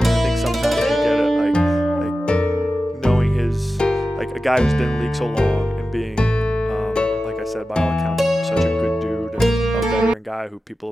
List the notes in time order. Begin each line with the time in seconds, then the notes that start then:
0.01 A#1 A#3 E4
0.46 F4
0.54 E4
0.63 D4
0.72 E4
0.77 A4 A#4 D5
0.81 D4
1.54 F2 F3
2.00 C4
2.28 F2 A4 A#4 D5
3.03 G1 G3
3.79 F4 G4 A#4
4.57 D2 D3
5.37 G1 F4 G4 A#4
6.17 A1 A3
6.96 E4 A4 C#5
7.76 E2 E3
8.18 C#5
8.56 E2 E4 A4 C#5
9.38 A#1 A#3 A#4
9.82 A4